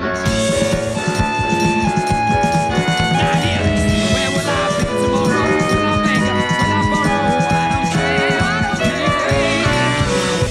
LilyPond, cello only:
\new Staff \with { instrumentName = "Cello" } { \clef bass \time 3/4 \key fis \minor \tempo 4 = 69 fis,8 e,8 d,8 cis,8 d,8 e,8 | d,8 e,8 gis,8 fis,8 e,8 cis,8 | dis,8 gis,8 b,8 gis,8 e,8 e8 | cis8 a,8 b,8 cis8 d8 fis8 | }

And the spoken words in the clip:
Now hear this. Where will I be tomorrow? Will I beg? Will I borrow? I don't care. I don't care. Anyway,